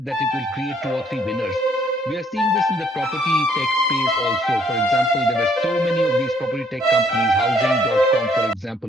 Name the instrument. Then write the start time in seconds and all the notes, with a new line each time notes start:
violin section
0.12 A5
0.33 G5
0.72 F5
0.90 C5
1.27 C5
2.38 A5
2.60 G5
3.04 E6
3.13 D6
3.51 C6
4.07 E5
4.24 E5
4.45 G5
4.63 F5
5.37 D5
5.57 C5
6.84 E5
7.12 G5
7.40 F5
7.57 E5
7.63 D5
7.70 E5
7.93 C5
8.13 D5
8.29 E5